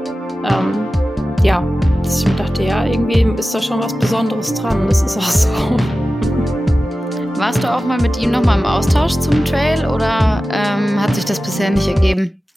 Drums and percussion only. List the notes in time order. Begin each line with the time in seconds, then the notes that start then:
0.06 closed hi-hat
0.30 closed hi-hat
0.50 snare, closed hi-hat
0.74 closed hi-hat
0.94 kick, closed hi-hat
1.17 closed hi-hat
1.38 kick, closed hi-hat
1.82 kick, snare, closed hi-hat
2.06 closed hi-hat
2.26 snare, closed hi-hat
2.70 closed hi-hat
2.93 closed hi-hat
3.14 kick, closed hi-hat, cabasa
3.37 closed hi-hat
3.58 closed hi-hat, cabasa
3.82 closed hi-hat, cabasa
4.02 snare, closed hi-hat, cabasa
4.26 closed hi-hat
4.47 closed hi-hat, cabasa
4.70 closed hi-hat, cabasa
4.91 kick, closed hi-hat, cabasa
5.35 kick, closed hi-hat, cabasa
5.59 closed hi-hat, cabasa
5.79 snare, closed hi-hat, cabasa
6.23 closed hi-hat, cabasa
6.47 closed hi-hat, cabasa
6.67 kick, closed hi-hat, cabasa
6.91 closed hi-hat
7.12 closed hi-hat, cabasa
7.35 closed hi-hat, cabasa
7.55 snare, closed hi-hat, cabasa
7.79 closed hi-hat
7.99 kick, closed hi-hat, cabasa
8.23 closed hi-hat, cabasa
8.44 kick, closed hi-hat, cabasa
8.87 kick, snare, closed hi-hat, cabasa
9.11 closed hi-hat, cabasa
9.32 snare, closed hi-hat, cabasa
9.76 closed hi-hat, cabasa
10.00 closed hi-hat, cabasa
10.20 kick, closed hi-hat, cabasa
10.44 closed hi-hat
10.64 closed hi-hat, cabasa
10.88 closed hi-hat, cabasa
11.08 snare, closed hi-hat, cabasa
11.32 closed hi-hat
11.52 closed hi-hat, cabasa
11.76 closed hi-hat, cabasa
11.96 kick, closed hi-hat, cabasa